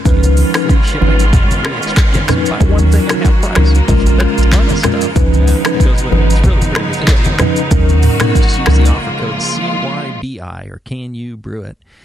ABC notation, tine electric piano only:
X:1
M:4/4
L:1/16
Q:"Swing 16ths" 1/4=94
K:Dbmix
V:1 name="Tine electric piano"
[F,DEc]3 [F,DEc] z2 [F,DEc] z6 z [F,DEc] z | [G,DEB]3 [G,DEB] z2 [G,DEB] z [A,DFB]6 [A,DFB] z | [F,DEc]3 [F,DEc] z2 [F,DEc] z6 z [F,DEc] z | [G,DEB]3 [G,DEB] z2 [G,DEB] z8 z |]